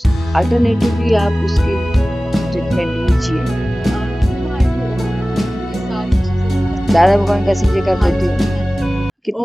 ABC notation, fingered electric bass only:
X:1
M:4/4
L:1/16
Q:1/4=79
K:E
V:1 name="Fingered electric bass" clef=bass
E,,3 G,, E,,6 B,,,4 A,,,2 | B,,,3 A,,, B,,,4 B,,,8 | F,,,3 A,,, F,,,6 F,,,4 G,,,2 |]